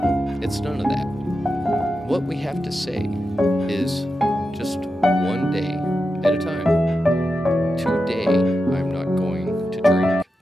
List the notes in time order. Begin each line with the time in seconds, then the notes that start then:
0.03 C#2 F5
0.45 G#2
0.84 C#3 G#5
1.27 F3
1.46 F#5
1.65 G#3 F5
1.73 F#5
1.80 F5
2.10 C#3
2.53 F3
2.96 G#2
3.38 F#2 G#4 C#5
3.80 C#3
4.21 G#3 G#5
4.62 C#4
5.02 F#2 D5 F#5
5.42 D3
5.83 F#3
6.24 D4 D5
6.66 E2 G#4 E5
7.05 B2 D5
7.45 E3 C#5
7.86 G#3 B4
8.27 F#2 A4 C#5
8.67 C#3
9.07 F#3
9.47 A3
9.84 F#2 F#4 D5
10.03 E5